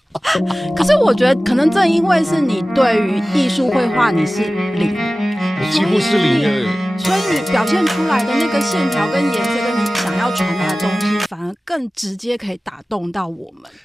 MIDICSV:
0, 0, Header, 1, 5, 480
1, 0, Start_track
1, 0, Key_signature, -6, "minor"
1, 0, Tempo, 416667
1, 440, Time_signature, 4, 2, 24, 8
1, 12970, End_track
2, 0, Start_track
2, 0, Title_t, "Pipe organ"
2, 0, Program_c, 0, 19
2, 8119, Note_on_c, 0, 75, 63
2, 8119, Note_on_c, 0, 77, 63
2, 8119, Note_on_c, 0, 87, 74
2, 8120, Note_on_c, 0, 70, 70
2, 11921, Note_off_c, 0, 70, 0
2, 11921, Note_off_c, 0, 77, 0
2, 11959, Note_on_c, 0, 80, 66
2, 11960, Note_on_c, 0, 68, 71
2, 12970, Note_off_c, 0, 68, 0
2, 12970, Note_off_c, 0, 75, 0
2, 12970, Note_off_c, 0, 80, 0
2, 12970, Note_off_c, 0, 87, 0
2, 12970, End_track
3, 0, Start_track
3, 0, Title_t, "Tine electric piano"
3, 0, Program_c, 1, 4
3, 400, Note_on_c, 1, 54, 59
3, 439, Note_on_c, 1, 63, 61
3, 478, Note_on_c, 1, 65, 71
3, 689, Control_c, 1, 64, 127
3, 4214, Note_off_c, 1, 54, 0
3, 4233, Note_off_c, 1, 63, 0
3, 4241, Note_on_c, 1, 56, 64
3, 4253, Note_off_c, 1, 65, 0
3, 4280, Note_on_c, 1, 66, 59
3, 4295, Control_c, 1, 64, 0
3, 4319, Note_on_c, 1, 68, 69
3, 4460, Control_c, 1, 64, 127
3, 8054, Note_off_c, 1, 56, 0
3, 8074, Note_off_c, 1, 66, 0
3, 8093, Note_off_c, 1, 68, 0
3, 8136, Control_c, 1, 64, 0
3, 12970, End_track
4, 0, Start_track
4, 0, Title_t, "Cello"
4, 0, Program_c, 2, 42
4, 435, Note_on_c, 2, 54, 100
4, 649, Note_off_c, 2, 54, 0
4, 686, Note_on_c, 2, 51, 79
4, 895, Note_off_c, 2, 51, 0
4, 912, Note_on_c, 2, 54, 86
4, 1127, Note_off_c, 2, 54, 0
4, 1158, Note_on_c, 2, 56, 79
4, 1370, Note_off_c, 2, 56, 0
4, 1399, Note_on_c, 2, 54, 80
4, 1611, Note_off_c, 2, 54, 0
4, 1640, Note_on_c, 2, 56, 73
4, 1851, Note_off_c, 2, 56, 0
4, 1884, Note_on_c, 2, 58, 81
4, 2094, Note_off_c, 2, 58, 0
4, 2126, Note_on_c, 2, 56, 71
4, 2335, Note_off_c, 2, 56, 0
4, 2354, Note_on_c, 2, 54, 94
4, 2568, Note_off_c, 2, 54, 0
4, 2603, Note_on_c, 2, 51, 82
4, 2813, Note_off_c, 2, 51, 0
4, 2836, Note_on_c, 2, 54, 67
4, 3049, Note_off_c, 2, 54, 0
4, 3093, Note_on_c, 2, 58, 80
4, 3538, Note_off_c, 2, 58, 0
4, 3550, Note_on_c, 2, 56, 76
4, 3766, Note_off_c, 2, 56, 0
4, 3801, Note_on_c, 2, 54, 88
4, 4012, Note_off_c, 2, 54, 0
4, 4280, Note_on_c, 2, 54, 104
4, 4491, Note_off_c, 2, 54, 0
4, 4516, Note_on_c, 2, 51, 86
4, 4729, Note_off_c, 2, 51, 0
4, 4758, Note_on_c, 2, 54, 83
4, 4970, Note_off_c, 2, 54, 0
4, 4998, Note_on_c, 2, 56, 79
4, 5210, Note_off_c, 2, 56, 0
4, 5247, Note_on_c, 2, 54, 83
4, 5456, Note_off_c, 2, 54, 0
4, 5478, Note_on_c, 2, 56, 75
4, 5690, Note_off_c, 2, 56, 0
4, 5719, Note_on_c, 2, 58, 77
4, 5931, Note_off_c, 2, 58, 0
4, 5964, Note_on_c, 2, 56, 73
4, 6173, Note_off_c, 2, 56, 0
4, 6199, Note_on_c, 2, 54, 96
4, 6411, Note_off_c, 2, 54, 0
4, 6441, Note_on_c, 2, 51, 74
4, 6652, Note_off_c, 2, 51, 0
4, 6684, Note_on_c, 2, 54, 74
4, 6894, Note_off_c, 2, 54, 0
4, 6922, Note_on_c, 2, 58, 85
4, 7372, Note_off_c, 2, 58, 0
4, 7406, Note_on_c, 2, 56, 74
4, 7615, Note_off_c, 2, 56, 0
4, 7638, Note_on_c, 2, 54, 82
4, 7851, Note_off_c, 2, 54, 0
4, 8115, Note_on_c, 2, 54, 100
4, 8329, Note_off_c, 2, 54, 0
4, 8367, Note_on_c, 2, 51, 82
4, 8575, Note_off_c, 2, 51, 0
4, 8592, Note_on_c, 2, 54, 88
4, 8807, Note_off_c, 2, 54, 0
4, 8839, Note_on_c, 2, 56, 80
4, 9051, Note_off_c, 2, 56, 0
4, 9080, Note_on_c, 2, 54, 81
4, 9292, Note_off_c, 2, 54, 0
4, 9321, Note_on_c, 2, 56, 79
4, 9532, Note_off_c, 2, 56, 0
4, 9564, Note_on_c, 2, 58, 86
4, 9774, Note_off_c, 2, 58, 0
4, 9807, Note_on_c, 2, 56, 71
4, 10015, Note_off_c, 2, 56, 0
4, 10034, Note_on_c, 2, 54, 95
4, 10248, Note_off_c, 2, 54, 0
4, 10283, Note_on_c, 2, 51, 85
4, 10493, Note_off_c, 2, 51, 0
4, 10516, Note_on_c, 2, 54, 69
4, 10729, Note_off_c, 2, 54, 0
4, 10773, Note_on_c, 2, 58, 82
4, 11218, Note_off_c, 2, 58, 0
4, 11231, Note_on_c, 2, 56, 76
4, 11446, Note_off_c, 2, 56, 0
4, 11481, Note_on_c, 2, 54, 85
4, 11692, Note_off_c, 2, 54, 0
4, 11960, Note_on_c, 2, 54, 110
4, 12172, Note_off_c, 2, 54, 0
4, 12197, Note_on_c, 2, 51, 87
4, 12410, Note_off_c, 2, 51, 0
4, 12438, Note_on_c, 2, 54, 88
4, 12650, Note_off_c, 2, 54, 0
4, 12677, Note_on_c, 2, 56, 81
4, 12890, Note_off_c, 2, 56, 0
4, 12927, Note_on_c, 2, 54, 84
4, 12970, Note_off_c, 2, 54, 0
4, 12970, End_track
5, 0, Start_track
5, 0, Title_t, "Drums"
5, 8120, Note_on_c, 9, 42, 69
5, 8120, Note_on_c, 9, 49, 93
5, 8235, Note_off_c, 9, 42, 0
5, 8235, Note_off_c, 9, 49, 0
5, 8480, Note_on_c, 9, 42, 78
5, 8595, Note_off_c, 9, 42, 0
5, 8600, Note_on_c, 9, 42, 78
5, 8715, Note_off_c, 9, 42, 0
5, 8840, Note_on_c, 9, 42, 73
5, 8955, Note_off_c, 9, 42, 0
5, 9080, Note_on_c, 9, 39, 111
5, 9195, Note_off_c, 9, 39, 0
5, 9440, Note_on_c, 9, 42, 75
5, 9555, Note_off_c, 9, 42, 0
5, 9680, Note_on_c, 9, 42, 73
5, 9795, Note_off_c, 9, 42, 0
5, 9920, Note_on_c, 9, 42, 88
5, 10035, Note_off_c, 9, 42, 0
5, 10040, Note_on_c, 9, 42, 72
5, 10155, Note_off_c, 9, 42, 0
5, 10279, Note_on_c, 9, 42, 93
5, 10394, Note_off_c, 9, 42, 0
5, 10760, Note_on_c, 9, 42, 64
5, 10875, Note_off_c, 9, 42, 0
5, 10880, Note_on_c, 9, 42, 63
5, 10995, Note_off_c, 9, 42, 0
5, 11360, Note_on_c, 9, 42, 77
5, 11475, Note_off_c, 9, 42, 0
5, 11480, Note_on_c, 9, 39, 100
5, 11595, Note_off_c, 9, 39, 0
5, 11600, Note_on_c, 9, 42, 75
5, 11715, Note_off_c, 9, 42, 0
5, 11960, Note_on_c, 9, 42, 74
5, 12075, Note_off_c, 9, 42, 0
5, 12319, Note_on_c, 9, 42, 77
5, 12435, Note_off_c, 9, 42, 0
5, 12440, Note_on_c, 9, 42, 75
5, 12555, Note_off_c, 9, 42, 0
5, 12679, Note_on_c, 9, 42, 73
5, 12794, Note_off_c, 9, 42, 0
5, 12919, Note_on_c, 9, 39, 118
5, 12970, Note_off_c, 9, 39, 0
5, 12970, End_track
0, 0, End_of_file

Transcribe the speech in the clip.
可是我觉得，可能正因为是你对于艺术绘画你是零。我几乎是零诶，所以你表现出来的那个线条跟颜色，跟你想要传达的东西，反而更直接可以打动到我们。